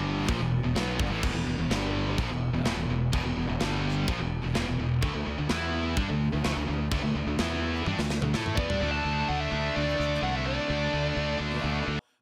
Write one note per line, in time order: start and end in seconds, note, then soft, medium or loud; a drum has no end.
0.00 0.24 G1 loud
0.00 0.28 G2 medium
0.00 0.28 D3 loud
0.00 0.28 G3 loud
0.29 0.39 A#1 medium
0.29 0.39 A#2 medium
0.29 0.40 F3 loud
0.29 kick loud
0.29 china medium
0.40 0.62 E1 medium
0.40 0.59 E2 medium
0.40 0.59 B2 medium
0.64 0.74 E1 medium
0.64 0.76 E2 medium
0.64 0.75 B2 medium
0.75 0.97 B1 medium
0.75 0.99 B2 medium
0.75 0.99 F#3 loud
0.75 0.99 B3 loud
0.75 snare loud
0.75 china medium
0.99 1.09 G1 loud
0.99 1.11 G2 loud
0.99 1.11 D3 loud
0.99 kick loud
1.10 1.21 A1 loud
1.10 1.22 A2 medium
1.10 1.23 E3 loud
1.23 1.33 E1 medium
1.23 1.34 E2 loud
1.23 1.34 B2 loud
1.23 kick loud
1.23 china medium
1.23 crash loud
1.34 1.45 E1 medium
1.34 1.45 E2 medium
1.34 1.45 B2 medium
1.46 1.57 E1 medium
1.46 1.58 E2 medium
1.46 1.58 B2 medium
1.58 1.69 E1 medium
1.58 1.71 E2 medium
1.58 1.71 B2 medium
1.70 2.14 G1 loud
1.70 2.17 G2 medium
1.70 2.18 D3 loud
1.70 2.18 G3 loud
1.70 snare loud
1.70 china medium
2.18 2.29 A#1 medium
2.18 2.29 A#2 loud
2.18 2.30 F3 loud
2.18 kick loud
2.18 china medium
2.29 2.52 E1 medium
2.29 2.49 E2 medium
2.29 2.49 B2 medium
2.53 2.64 E1 medium
2.53 2.64 E2 medium
2.53 2.66 B2 medium
2.64 2.76 E1 medium
2.64 2.77 E2 loud
2.64 2.77 B2 loud
2.64 snare loud
2.64 china medium
2.77 2.88 E1 medium
2.77 2.89 E2 medium
2.77 2.90 B2 medium
2.89 3.11 E1 medium
2.89 3.09 E2 medium
2.89 3.09 B2 medium
3.12 3.24 E1 loud
3.12 3.24 E2 loud
3.12 3.24 B2 loud
3.12 kick loud
3.12 china medium
3.25 3.36 E1 medium
3.25 3.37 E2 medium
3.25 3.37 B2 medium
3.37 3.48 E1 medium
3.37 3.48 E2 medium
3.37 3.49 B2 medium
3.49 3.60 E1 medium
3.49 3.61 E2 medium
3.49 3.61 B2 medium
3.60 4.05 G1 loud
3.60 4.07 G2 medium
3.60 4.08 D3 loud
3.60 4.08 G3 loud
3.60 snare loud
3.60 china medium
4.08 4.19 A#1 loud
4.08 4.19 A#2 medium
4.08 4.20 F3 loud
4.08 kick loud
4.08 china medium
4.19 4.42 E1 medium
4.19 4.39 E2 medium
4.19 4.39 B2 medium
4.44 4.54 E1 medium
4.44 4.54 E2 medium
4.44 4.55 B2 medium
4.55 4.67 E1 medium
4.55 4.66 E2 medium
4.55 4.67 B2 loud
4.55 snare loud
4.55 china medium
4.68 4.78 E1 medium
4.68 4.78 E2 medium
4.68 4.79 B2 medium
4.79 5.01 E1 medium
4.79 4.98 E2 medium
4.79 4.98 B2 medium
5.02 5.14 D2 loud
5.02 5.14 D3 loud
5.02 5.14 A3 loud
5.02 kick loud
5.02 china medium
5.14 5.25 D2 medium
5.14 5.26 D3 medium
5.14 5.26 A3 medium
5.27 5.37 D2 medium
5.27 5.37 D3 medium
5.27 5.37 A3 medium
5.38 5.49 D2 medium
5.38 5.49 D3 medium
5.38 5.50 A3 medium
5.49 5.94 E2 loud
5.49 5.96 E3 loud
5.49 5.97 B3 loud
5.49 5.97 E4 loud
5.49 snare loud
5.49 china medium
5.97 6.08 G2 medium
5.97 6.08 G3 medium
5.97 6.08 D4 loud
5.97 kick loud
5.97 china medium
6.09 6.31 D2 medium
6.09 6.28 D3 medium
6.09 6.28 A3 medium
6.32 6.44 D2 medium
6.32 6.43 D3 medium
6.32 6.44 A3 medium
6.44 6.56 D2 loud
6.44 6.55 D3 loud
6.44 6.55 A3 loud
6.44 snare loud
6.44 china medium
6.56 6.67 D2 medium
6.56 6.66 D3 medium
6.56 6.67 A3 medium
6.68 6.90 D2 medium
6.68 6.87 D3 medium
6.68 6.87 A3 medium
6.92 7.03 D2 loud
6.92 7.02 D3 loud
6.92 7.02 A3 loud
6.92 kick loud
6.92 china medium
7.03 7.14 D2 medium
7.03 7.15 D3 medium
7.03 7.15 A3 medium
7.15 7.25 D2 medium
7.15 7.26 D3 medium
7.15 7.27 A3 medium
7.26 7.38 D2 medium
7.26 7.39 D3 medium
7.26 7.39 A3 medium
7.39 7.83 E2 loud
7.39 7.86 E3 loud
7.39 7.86 B3 loud
7.39 7.87 E4 medium
7.39 snare loud
7.39 china medium
7.86 7.97 G2 loud
7.86 7.97 G3 medium
7.86 7.98 D4 loud
7.86 high tom medium
7.98 8.20 D2 medium
7.98 8.18 D3 medium
7.98 8.18 A3 medium
7.98 snare medium
8.10 snare medium
8.22 8.33 D2 medium
8.22 8.34 D3 medium
8.22 8.32 A3 medium
8.22 mid tom medium
8.33 8.56 A2 medium
8.33 8.56 A3 loud
8.33 8.57 E4 loud
8.33 8.57 A4 loud
8.33 snare medium
8.46 mid tom medium
8.56 8.68 E2 medium
8.56 8.68 E3 medium
8.56 8.68 B3 loud
8.56 8.89 D5 medium
8.56 kick loud
8.69 8.80 G2 medium
8.69 8.80 G3 medium
8.69 8.80 D4 medium
8.69 floor tom loud
8.80 8.99 D2 loud
8.80 9.54 D3 medium
8.80 8.89 A3 medium
8.80 8.90 D4 loud
8.89 8.96 A3 medium
8.89 8.97 D4 medium
8.89 9.28 A5 loud
8.97 9.05 A3 medium
8.97 9.04 D4 medium
9.05 9.22 D2 medium
9.05 9.12 A3 medium
9.05 9.13 D4 medium
9.12 9.19 A3 medium
9.12 9.20 D4 medium
9.20 9.28 A3 medium
9.20 9.28 D4 medium
9.28 9.46 D2 loud
9.28 9.36 A3 medium
9.28 9.36 D4 medium
9.28 9.40 F#5 loud
9.36 9.43 A3 medium
9.36 9.45 D4 medium
9.36 9.76 E5 medium
9.43 9.51 A3 medium
9.43 9.52 D4 loud
9.52 9.69 D2 medium
9.52 10.20 D3 medium
9.52 9.59 A3 medium
9.52 9.60 D4 medium
9.59 9.67 A3 medium
9.59 9.67 D4 loud
9.68 9.76 A3 medium
9.68 9.76 D4 medium
9.74 9.93 D2 medium
9.74 10.68 D3 medium
9.74 9.83 A3 medium
9.74 9.84 D4 loud
9.74 10.24 D5 medium
9.83 9.90 A3 medium
9.83 9.91 D4 medium
9.91 9.98 A3 medium
9.91 9.99 D4 loud
9.98 10.16 D2 medium
9.98 10.05 A3 medium
9.98 10.06 D4 medium
10.05 10.13 A3 medium
10.05 10.15 D4 loud
10.15 10.23 A3 medium
10.15 10.23 D4 medium
10.21 10.57 C2 medium
10.21 10.67 D3 medium
10.21 10.28 A3 medium
10.21 10.31 D4 medium
10.21 10.35 F#5 medium
10.29 10.36 A3 medium
10.29 10.37 D4 medium
10.35 10.45 A3 medium
10.35 10.45 D4 medium
10.35 10.47 E5 medium
10.45 10.52 A3 medium
10.45 10.53 D4 medium
10.45 11.37 D5 medium
10.52 10.60 A3 medium
10.52 10.61 D4 medium
10.61 10.69 A3 medium
10.61 10.69 D4 medium
10.68 10.87 D2 loud
10.68 11.38 D3 medium
10.68 10.77 A3 medium
10.68 10.78 D4 medium
10.77 10.85 A3 medium
10.77 10.86 D4 medium
10.85 10.93 A3 medium
10.85 10.93 D4 medium
10.93 11.11 D2 medium
10.93 11.00 A3 medium
10.93 11.02 D4 medium
11.01 11.09 A3 medium
11.01 11.10 D4 medium
11.09 11.16 A3 medium
11.09 11.18 D4 medium
11.16 11.34 D2 loud
11.16 11.24 A3 medium
11.16 11.25 D4 medium
11.24 11.32 A3 medium
11.24 11.33 D4 medium
11.32 11.40 A3 medium
11.32 11.41 D4 medium
11.40 11.57 D2 medium
11.40 11.99 D3 medium
11.40 11.47 A3 medium
11.40 11.49 D4 medium
11.47 11.55 A3 medium
11.47 11.57 D4 medium
11.56 11.64 A3 medium
11.56 11.65 D4 medium
11.63 11.81 D2 medium
11.63 11.99 D3 medium
11.63 11.71 A3 medium
11.63 11.72 D4 medium
11.72 11.79 A3 medium
11.72 11.80 D4 medium
11.79 11.87 A3 medium
11.79 11.87 D4 medium
11.87 11.99 D2 medium
11.87 11.95 A3 medium
11.87 11.95 D4 medium
11.95 11.99 A3 medium